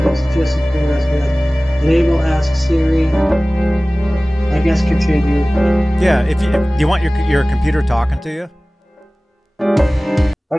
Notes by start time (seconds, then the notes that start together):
Already playing: C2 C3 D#3 D5
0.04 G3 D4 D#4 C5
3.12 G3 D4 D#4 D5
3.29 C2 F3 G#3 F4 G4 C5
5.54 G#3 F4 G4 C5
6.52 G#3 F4 G4 G#4 C5
9.59 G#3 F4 G4 D5
9.76 C2 C3 D#3 G3 D4 D#4 C5 D5, kick, ride
10.17 kick, ride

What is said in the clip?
make suggestions when you ask that. Enable Ask Siri. I guess continue. Yeah, if you if you want your your computer talking to you. I